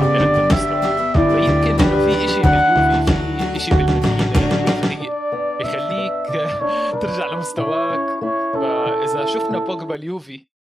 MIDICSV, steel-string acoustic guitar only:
0, 0, Header, 1, 2, 480
1, 0, Start_track
1, 0, Tempo, 641711
1, 1821, Time_signature, 4, 2, 24, 8
1, 7441, End_track
2, 0, Start_track
2, 0, Title_t, "Steel-string acoustic guitar"
2, 0, Program_c, 0, 25
2, 3740, Note_on_c, 0, 43, 51
2, 3745, Note_on_c, 0, 62, 40
2, 3979, Note_on_c, 0, 59, 45
2, 4172, Note_off_c, 0, 43, 0
2, 4214, Note_off_c, 0, 62, 0
2, 4217, Note_on_c, 0, 55, 39
2, 4223, Note_on_c, 0, 62, 36
2, 4458, Note_off_c, 0, 59, 0
2, 4467, Note_on_c, 0, 59, 40
2, 4651, Note_off_c, 0, 55, 0
2, 4697, Note_on_c, 0, 50, 44
2, 4937, Note_off_c, 0, 62, 0
2, 4946, Note_on_c, 0, 62, 40
2, 5132, Note_off_c, 0, 50, 0
2, 5184, Note_on_c, 0, 55, 44
2, 5617, Note_off_c, 0, 55, 0
2, 5639, Note_off_c, 0, 59, 0
2, 5662, Note_off_c, 0, 62, 0
2, 5662, Note_on_c, 0, 45, 56
2, 5665, Note_on_c, 0, 64, 43
2, 5908, Note_on_c, 0, 61, 44
2, 6097, Note_off_c, 0, 45, 0
2, 6143, Note_off_c, 0, 64, 0
2, 6143, Note_on_c, 0, 57, 39
2, 6152, Note_on_c, 0, 64, 37
2, 6372, Note_off_c, 0, 61, 0
2, 6381, Note_on_c, 0, 61, 39
2, 6579, Note_off_c, 0, 57, 0
2, 6624, Note_on_c, 0, 52, 43
2, 6851, Note_off_c, 0, 64, 0
2, 6860, Note_on_c, 0, 64, 45
2, 7061, Note_off_c, 0, 52, 0
2, 7109, Note_on_c, 0, 57, 47
2, 7441, Note_off_c, 0, 57, 0
2, 7441, Note_off_c, 0, 61, 0
2, 7441, Note_off_c, 0, 64, 0
2, 7441, End_track
0, 0, End_of_file